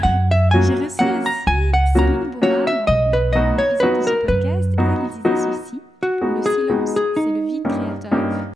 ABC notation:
X:1
M:3/4
L:1/8
Q:"Swing" 1/4=126
K:B
V:1 name="Hollow-body jazz guitar"
f e g z f a | g f a z c e | d B d c B A | B4- B z |
[K:G#m] z F2 G2 G | D2 z4 |]
V:2 name="Upright piano"
z2 [F,A,CF] z [F,A,CF] z | z2 [F,A,CF] z [F,A,CF] z | z2 [F,B,DF] z [F,B,DF] z | z2 [F,B,DF] z [F,B,DF] z |
[K:G#m] z2 [G,B,DF] z [G,B,DF] z | z2 [=G,,A,CD=G] z [G,,A,CDG] z |]
V:3 name="Upright bass" clef=bass
F,,4 z2 | C,,4 z2 | B,,,4 z2 | F,,4 z2 |
[K:G#m] z6 | z6 |]